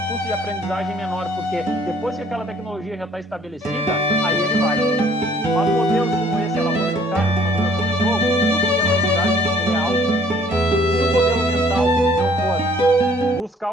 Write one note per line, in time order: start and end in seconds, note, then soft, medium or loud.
0.00 3.60 F#2 soft
0.00 0.64 G5 medium
0.62 2.26 F#3 soft
0.62 2.66 F#5 medium
1.66 3.60 A3 soft
1.66 3.60 D4 soft
3.65 5.40 D3 medium
3.65 5.00 D5 medium
3.87 4.23 F#4 soft
4.10 4.45 A3 soft
4.32 4.68 A4 soft
4.54 4.90 A3 soft
4.77 4.99 B3 soft
4.99 5.35 A3 soft
4.99 5.47 G5 medium
5.22 5.44 A4 soft
5.44 7.12 E3 medium
5.44 6.58 F#5 medium
5.66 6.02 G4 soft
5.89 6.24 A3 soft
6.12 6.46 A4 medium
6.33 6.66 A3 soft
6.54 6.75 B3 soft
6.54 6.77 D5 medium
6.75 7.08 A3 soft
6.75 6.96 E5 medium
6.96 7.16 A4 soft
6.96 7.17 C#5 medium
7.15 8.77 F#2 medium
7.15 10.50 D5 medium
7.36 7.70 F#4 soft
7.58 7.91 A3 soft
7.79 8.12 A4 soft
8.00 8.33 A3 soft
8.21 8.41 B3 soft
8.42 8.74 A3 soft
8.63 8.95 A4 soft
8.83 10.47 F#2 medium
9.03 9.37 F#4 soft
9.24 9.57 A3 soft
9.45 9.78 A4 medium
9.66 10.00 A3 soft
9.87 10.08 B3 soft
10.08 10.42 A3 soft
10.30 10.51 A4 soft
10.51 12.14 E2 medium
10.51 11.79 E5 medium
10.71 11.06 G4 soft
10.93 11.27 B3 soft
11.14 11.47 B4 soft
11.35 11.68 B3 soft
11.55 11.76 C#4 soft
11.75 12.09 B3 soft
11.75 12.20 A5 medium
11.97 12.17 B4 soft
12.17 13.40 F#2 medium
12.17 13.40 G5 medium
12.38 12.71 D#5 soft
12.59 12.92 D#4 soft
12.79 13.12 B4 soft
13.00 13.33 B3 soft
13.21 13.40 C#4 soft